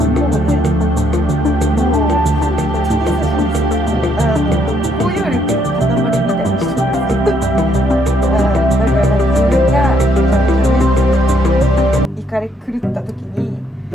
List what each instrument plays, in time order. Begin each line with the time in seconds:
Already playing: analog synth bass D2, ambient pad F3 A3 D4 A4, synth texture G5
0.00 cabasa
0.16 synth arpeggio sound F3, percussion blips, cabasa
0.32 synth arpeggio sound D2, cabasa
0.48 synth arpeggio sound D3, cabasa
0.64 synth arpeggio sound D2, ambient pad G4, percussion blips, cabasa
0.81 synth arpeggio sound A3, cabasa
0.97 synth arpeggio sound A2, cabasa
1.13 synth arpeggio sound F3, percussion blips, cabasa
1.29 synth arpeggio sound D2, soft synth lead G5, cabasa
1.45 synth arpeggio sound D3, cabasa
1.61 synth arpeggio sound D2, percussion blips, cabasa
1.77 synth arpeggio sound A3, soft synth lead G5, cabasa
1.93 synth arpeggio sound A2, soft synth lead A5, cabasa
2.10 synth arpeggio sound F3, percussion blips, cabasa
2.26 synth arpeggio sound D2, cabasa
2.42 synth arpeggio sound D3, cabasa
2.58 synth arpeggio sound D2, soft synth lead G5, percussion blips, cabasa
2.74 synth arpeggio sound A3, cabasa
2.90 synth arpeggio sound A2, cabasa
3.06 synth arpeggio sound F3, percussion blips, cabasa
3.22 synth arpeggio sound D2, soft synth lead F5, cabasa
3.39 synth arpeggio sound D3, cabasa
3.55 synth arpeggio sound D2, percussion blips, cabasa
3.71 synth arpeggio sound A3, cabasa
3.87 synth arpeggio sound A2, cabasa
4.03 synth arpeggio sound F3, percussion blips, cabasa
4.19 synth arpeggio sound D2, cabasa
4.35 synth arpeggio sound D3, cabasa
4.52 synth arpeggio sound D2, percussion blips, cabasa
4.68 synth arpeggio sound A3, cabasa
4.84 synth arpeggio sound A2, cabasa
5.00 synth arpeggio sound A2, percussion blips, cabasa
5.16 synth arpeggio sound G2, cabasa
5.32 synth arpeggio sound F2, cabasa
5.48 synth arpeggio sound A2, soft synth lead D5, percussion blips, cabasa
5.65 synth arpeggio sound D2, cabasa
5.80 analog synth bass C2, synth arpeggio sound C2, ambient pad E3 G3 C4 G4, soft synth lead E5, cabasa
5.97 synth arpeggio sound C3, cabasa
6.13 synth arpeggio sound C2, percussion blips, cabasa
6.29 synth arpeggio sound G3, cabasa
6.45 synth arpeggio sound G2, cabasa
6.61 synth arpeggio sound E3, percussion blips, cabasa
6.77 synth arpeggio sound C2, soft synth lead G5, cabasa
6.93 synth arpeggio sound C3, soft synth lead F5, cabasa
7.10 synth arpeggio sound C2, soft synth lead E5, percussion blips, cabasa
7.26 synth arpeggio sound G3, cabasa
7.42 synth arpeggio sound G2, cabasa
7.58 synth arpeggio sound E3, percussion blips, cabasa
7.74 synth arpeggio sound C2, soft synth lead D5, cabasa
7.90 synth arpeggio sound C3, cabasa
8.06 synth arpeggio sound C2, percussion blips, cabasa
8.22 synth arpeggio sound G3, soft synth lead C5, cabasa
8.39 synth arpeggio sound G2, soft synth lead E5, cabasa
8.55 synth arpeggio sound E3, percussion blips, cabasa
8.71 synth arpeggio sound C2, cabasa
8.87 synth arpeggio sound C3, cabasa
9.03 synth arpeggio sound C2, soft synth lead D5, percussion blips, cabasa
9.19 synth arpeggio sound G3, cabasa
9.36 synth arpeggio sound G2, cabasa
9.52 synth arpeggio sound E3, soft synth lead C5, percussion blips, cabasa
9.68 synth arpeggio sound C2, soft synth lead E5, cabasa
9.84 synth arpeggio sound C3, cabasa
10.00 synth arpeggio sound C2, percussion blips, cabasa
10.16 synth arpeggio sound G3, soft synth lead F5, cabasa
10.32 synth arpeggio sound G2, soft synth lead G5, cabasa
10.48 synth arpeggio sound E3, percussion blips, cabasa
10.64 synth arpeggio sound C2, soft synth lead C5, cabasa
10.80 synth arpeggio sound C3, cabasa
10.97 synth arpeggio sound C2, percussion blips, cabasa
11.13 synth arpeggio sound G3, cabasa
11.29 synth arpeggio sound G2, cabasa
11.45 synth arpeggio sound E3, percussion blips, cabasa
11.61 synth arpeggio sound C2, soft synth lead D5, cabasa
11.77 synth arpeggio sound C3, cabasa
11.93 synth arpeggio sound C2, percussion blips, cabasa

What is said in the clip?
もうねもう本当に優しいんですよ。あの包容力の塊みたいな人です。あだからなんか自分がめちゃめちゃメンタルがこう怒り狂った時に